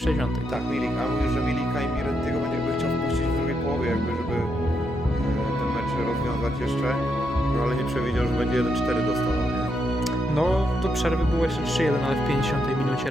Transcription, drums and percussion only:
0, 0, Header, 1, 2, 480
1, 0, Start_track
1, 0, Tempo, 771208
1, 1228, Time_signature, 4, 2, 24, 8
1, 8135, End_track
2, 0, Start_track
2, 0, Title_t, "Taiko and cinematic ensemble drums"
2, 31, Note_on_c, 9, 41, 63
2, 93, Note_off_c, 9, 41, 0
2, 747, Note_on_c, 9, 41, 61
2, 809, Note_off_c, 9, 41, 0
2, 1226, Note_on_c, 9, 41, 76
2, 1289, Note_off_c, 9, 41, 0
2, 1944, Note_on_c, 9, 41, 65
2, 2006, Note_off_c, 9, 41, 0
2, 2424, Note_on_c, 9, 48, 69
2, 2486, Note_off_c, 9, 48, 0
2, 2665, Note_on_c, 9, 45, 71
2, 2727, Note_off_c, 9, 45, 0
2, 2906, Note_on_c, 9, 43, 83
2, 2969, Note_off_c, 9, 43, 0
2, 3145, Note_on_c, 9, 41, 83
2, 3208, Note_off_c, 9, 41, 0
2, 3864, Note_on_c, 9, 41, 70
2, 3927, Note_off_c, 9, 41, 0
2, 4584, Note_on_c, 9, 41, 72
2, 4646, Note_off_c, 9, 41, 0
2, 5062, Note_on_c, 9, 41, 85
2, 5125, Note_off_c, 9, 41, 0
2, 5784, Note_on_c, 9, 41, 73
2, 5846, Note_off_c, 9, 41, 0
2, 6508, Note_on_c, 9, 41, 73
2, 6570, Note_off_c, 9, 41, 0
2, 6988, Note_on_c, 9, 41, 82
2, 7050, Note_off_c, 9, 41, 0
2, 7705, Note_on_c, 9, 41, 71
2, 7767, Note_off_c, 9, 41, 0
2, 8135, End_track
0, 0, End_of_file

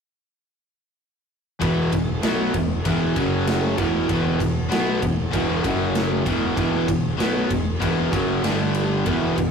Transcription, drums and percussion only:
0, 0, Header, 1, 2, 480
1, 0, Start_track
1, 0, Key_signature, 1, "minor"
1, 0, Tempo, 620476
1, 1246, Time_signature, 4, 2, 24, 8
1, 7352, End_track
2, 0, Start_track
2, 0, Title_t, "Drums"
2, 1249, Note_on_c, 9, 51, 98
2, 1251, Note_on_c, 9, 36, 102
2, 1326, Note_off_c, 9, 51, 0
2, 1328, Note_off_c, 9, 36, 0
2, 1489, Note_on_c, 9, 36, 97
2, 1489, Note_on_c, 9, 51, 78
2, 1566, Note_off_c, 9, 36, 0
2, 1567, Note_off_c, 9, 51, 0
2, 1726, Note_on_c, 9, 51, 109
2, 1728, Note_on_c, 9, 38, 125
2, 1803, Note_off_c, 9, 51, 0
2, 1805, Note_off_c, 9, 38, 0
2, 1965, Note_on_c, 9, 51, 73
2, 1967, Note_on_c, 9, 36, 84
2, 2042, Note_off_c, 9, 51, 0
2, 2044, Note_off_c, 9, 36, 0
2, 2205, Note_on_c, 9, 51, 108
2, 2207, Note_on_c, 9, 36, 102
2, 2283, Note_off_c, 9, 51, 0
2, 2284, Note_off_c, 9, 36, 0
2, 2445, Note_on_c, 9, 51, 71
2, 2447, Note_on_c, 9, 36, 106
2, 2523, Note_off_c, 9, 51, 0
2, 2524, Note_off_c, 9, 36, 0
2, 2687, Note_on_c, 9, 51, 117
2, 2689, Note_on_c, 9, 38, 117
2, 2765, Note_off_c, 9, 51, 0
2, 2767, Note_off_c, 9, 38, 0
2, 2924, Note_on_c, 9, 51, 72
2, 2926, Note_on_c, 9, 36, 98
2, 3002, Note_off_c, 9, 51, 0
2, 3004, Note_off_c, 9, 36, 0
2, 3166, Note_on_c, 9, 36, 104
2, 3166, Note_on_c, 9, 51, 99
2, 3244, Note_off_c, 9, 36, 0
2, 3244, Note_off_c, 9, 51, 0
2, 3407, Note_on_c, 9, 36, 96
2, 3412, Note_on_c, 9, 51, 78
2, 3484, Note_off_c, 9, 36, 0
2, 3490, Note_off_c, 9, 51, 0
2, 3648, Note_on_c, 9, 51, 104
2, 3651, Note_on_c, 9, 38, 118
2, 3726, Note_off_c, 9, 51, 0
2, 3728, Note_off_c, 9, 38, 0
2, 3887, Note_on_c, 9, 36, 93
2, 3889, Note_on_c, 9, 51, 74
2, 3964, Note_off_c, 9, 36, 0
2, 3966, Note_off_c, 9, 51, 0
2, 4127, Note_on_c, 9, 36, 110
2, 4129, Note_on_c, 9, 51, 101
2, 4204, Note_off_c, 9, 36, 0
2, 4206, Note_off_c, 9, 51, 0
2, 4366, Note_on_c, 9, 36, 113
2, 4368, Note_on_c, 9, 51, 72
2, 4443, Note_off_c, 9, 36, 0
2, 4445, Note_off_c, 9, 51, 0
2, 4604, Note_on_c, 9, 51, 104
2, 4607, Note_on_c, 9, 38, 118
2, 4682, Note_off_c, 9, 51, 0
2, 4684, Note_off_c, 9, 38, 0
2, 4844, Note_on_c, 9, 36, 105
2, 4847, Note_on_c, 9, 51, 73
2, 4922, Note_off_c, 9, 36, 0
2, 4925, Note_off_c, 9, 51, 0
2, 5085, Note_on_c, 9, 36, 99
2, 5086, Note_on_c, 9, 51, 89
2, 5162, Note_off_c, 9, 36, 0
2, 5164, Note_off_c, 9, 51, 0
2, 5325, Note_on_c, 9, 36, 104
2, 5327, Note_on_c, 9, 51, 78
2, 5402, Note_off_c, 9, 36, 0
2, 5404, Note_off_c, 9, 51, 0
2, 5570, Note_on_c, 9, 51, 104
2, 5573, Note_on_c, 9, 38, 121
2, 5648, Note_off_c, 9, 51, 0
2, 5650, Note_off_c, 9, 38, 0
2, 5806, Note_on_c, 9, 36, 93
2, 5807, Note_on_c, 9, 51, 79
2, 5884, Note_off_c, 9, 36, 0
2, 5884, Note_off_c, 9, 51, 0
2, 6047, Note_on_c, 9, 36, 98
2, 6050, Note_on_c, 9, 51, 102
2, 6125, Note_off_c, 9, 36, 0
2, 6127, Note_off_c, 9, 51, 0
2, 6289, Note_on_c, 9, 36, 118
2, 6293, Note_on_c, 9, 51, 69
2, 6366, Note_off_c, 9, 36, 0
2, 6370, Note_off_c, 9, 51, 0
2, 6529, Note_on_c, 9, 51, 114
2, 6531, Note_on_c, 9, 38, 109
2, 6606, Note_off_c, 9, 51, 0
2, 6608, Note_off_c, 9, 38, 0
2, 6765, Note_on_c, 9, 51, 71
2, 6842, Note_off_c, 9, 51, 0
2, 7007, Note_on_c, 9, 51, 90
2, 7012, Note_on_c, 9, 36, 96
2, 7085, Note_off_c, 9, 51, 0
2, 7089, Note_off_c, 9, 36, 0
2, 7255, Note_on_c, 9, 36, 93
2, 7255, Note_on_c, 9, 51, 80
2, 7332, Note_off_c, 9, 36, 0
2, 7332, Note_off_c, 9, 51, 0
2, 7352, End_track
0, 0, End_of_file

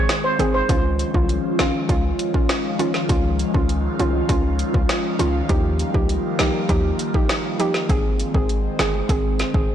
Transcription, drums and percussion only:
0, 0, Header, 1, 2, 480
1, 0, Start_track
1, 0, Tempo, 600000
1, 555, Time_signature, 4, 2, 24, 8
1, 7793, End_track
2, 0, Start_track
2, 0, Title_t, "Drums"
2, 74, Note_on_c, 9, 37, 85
2, 74, Note_on_c, 9, 38, 101
2, 74, Note_on_c, 9, 42, 73
2, 154, Note_off_c, 9, 37, 0
2, 154, Note_off_c, 9, 38, 0
2, 154, Note_off_c, 9, 42, 0
2, 316, Note_on_c, 9, 42, 65
2, 396, Note_off_c, 9, 42, 0
2, 554, Note_on_c, 9, 42, 77
2, 555, Note_on_c, 9, 36, 121
2, 634, Note_off_c, 9, 42, 0
2, 635, Note_off_c, 9, 36, 0
2, 795, Note_on_c, 9, 42, 50
2, 875, Note_off_c, 9, 42, 0
2, 915, Note_on_c, 9, 36, 83
2, 995, Note_off_c, 9, 36, 0
2, 1034, Note_on_c, 9, 42, 62
2, 1114, Note_off_c, 9, 42, 0
2, 1272, Note_on_c, 9, 38, 116
2, 1276, Note_on_c, 9, 42, 46
2, 1352, Note_off_c, 9, 38, 0
2, 1356, Note_off_c, 9, 42, 0
2, 1513, Note_on_c, 9, 36, 90
2, 1514, Note_on_c, 9, 42, 84
2, 1593, Note_off_c, 9, 36, 0
2, 1594, Note_off_c, 9, 42, 0
2, 1754, Note_on_c, 9, 42, 64
2, 1834, Note_off_c, 9, 42, 0
2, 1874, Note_on_c, 9, 36, 102
2, 1954, Note_off_c, 9, 36, 0
2, 1994, Note_on_c, 9, 37, 88
2, 1994, Note_on_c, 9, 38, 99
2, 1994, Note_on_c, 9, 42, 70
2, 2074, Note_off_c, 9, 37, 0
2, 2074, Note_off_c, 9, 38, 0
2, 2074, Note_off_c, 9, 42, 0
2, 2235, Note_on_c, 9, 42, 65
2, 2315, Note_off_c, 9, 42, 0
2, 2353, Note_on_c, 9, 38, 66
2, 2433, Note_off_c, 9, 38, 0
2, 2475, Note_on_c, 9, 36, 117
2, 2475, Note_on_c, 9, 42, 80
2, 2555, Note_off_c, 9, 36, 0
2, 2555, Note_off_c, 9, 42, 0
2, 2715, Note_on_c, 9, 42, 50
2, 2795, Note_off_c, 9, 42, 0
2, 2836, Note_on_c, 9, 36, 87
2, 2916, Note_off_c, 9, 36, 0
2, 2954, Note_on_c, 9, 42, 61
2, 3034, Note_off_c, 9, 42, 0
2, 3196, Note_on_c, 9, 42, 47
2, 3276, Note_off_c, 9, 42, 0
2, 3433, Note_on_c, 9, 36, 91
2, 3433, Note_on_c, 9, 42, 80
2, 3513, Note_off_c, 9, 36, 0
2, 3513, Note_off_c, 9, 42, 0
2, 3673, Note_on_c, 9, 42, 65
2, 3753, Note_off_c, 9, 42, 0
2, 3794, Note_on_c, 9, 36, 98
2, 3874, Note_off_c, 9, 36, 0
2, 3914, Note_on_c, 9, 37, 84
2, 3914, Note_on_c, 9, 38, 102
2, 3914, Note_on_c, 9, 42, 72
2, 3994, Note_off_c, 9, 37, 0
2, 3994, Note_off_c, 9, 38, 0
2, 3994, Note_off_c, 9, 42, 0
2, 4155, Note_on_c, 9, 42, 65
2, 4235, Note_off_c, 9, 42, 0
2, 4395, Note_on_c, 9, 36, 118
2, 4395, Note_on_c, 9, 42, 76
2, 4475, Note_off_c, 9, 36, 0
2, 4475, Note_off_c, 9, 42, 0
2, 4635, Note_on_c, 9, 42, 49
2, 4715, Note_off_c, 9, 42, 0
2, 4756, Note_on_c, 9, 36, 83
2, 4836, Note_off_c, 9, 36, 0
2, 4874, Note_on_c, 9, 42, 63
2, 4954, Note_off_c, 9, 42, 0
2, 5112, Note_on_c, 9, 38, 120
2, 5115, Note_on_c, 9, 42, 46
2, 5192, Note_off_c, 9, 38, 0
2, 5195, Note_off_c, 9, 42, 0
2, 5353, Note_on_c, 9, 36, 91
2, 5354, Note_on_c, 9, 42, 81
2, 5433, Note_off_c, 9, 36, 0
2, 5434, Note_off_c, 9, 42, 0
2, 5594, Note_on_c, 9, 42, 61
2, 5674, Note_off_c, 9, 42, 0
2, 5715, Note_on_c, 9, 36, 105
2, 5795, Note_off_c, 9, 36, 0
2, 5835, Note_on_c, 9, 37, 84
2, 5835, Note_on_c, 9, 38, 102
2, 5835, Note_on_c, 9, 42, 71
2, 5915, Note_off_c, 9, 37, 0
2, 5915, Note_off_c, 9, 38, 0
2, 5915, Note_off_c, 9, 42, 0
2, 6077, Note_on_c, 9, 42, 63
2, 6157, Note_off_c, 9, 42, 0
2, 6194, Note_on_c, 9, 38, 68
2, 6274, Note_off_c, 9, 38, 0
2, 6316, Note_on_c, 9, 36, 118
2, 6316, Note_on_c, 9, 42, 75
2, 6396, Note_off_c, 9, 36, 0
2, 6396, Note_off_c, 9, 42, 0
2, 6556, Note_on_c, 9, 42, 52
2, 6636, Note_off_c, 9, 42, 0
2, 6676, Note_on_c, 9, 36, 86
2, 6756, Note_off_c, 9, 36, 0
2, 6795, Note_on_c, 9, 42, 60
2, 6875, Note_off_c, 9, 42, 0
2, 7033, Note_on_c, 9, 38, 119
2, 7037, Note_on_c, 9, 42, 46
2, 7113, Note_off_c, 9, 38, 0
2, 7117, Note_off_c, 9, 42, 0
2, 7274, Note_on_c, 9, 36, 89
2, 7275, Note_on_c, 9, 42, 81
2, 7354, Note_off_c, 9, 36, 0
2, 7355, Note_off_c, 9, 42, 0
2, 7515, Note_on_c, 9, 42, 63
2, 7519, Note_on_c, 9, 38, 69
2, 7595, Note_off_c, 9, 42, 0
2, 7599, Note_off_c, 9, 38, 0
2, 7635, Note_on_c, 9, 36, 99
2, 7715, Note_off_c, 9, 36, 0
2, 7793, End_track
0, 0, End_of_file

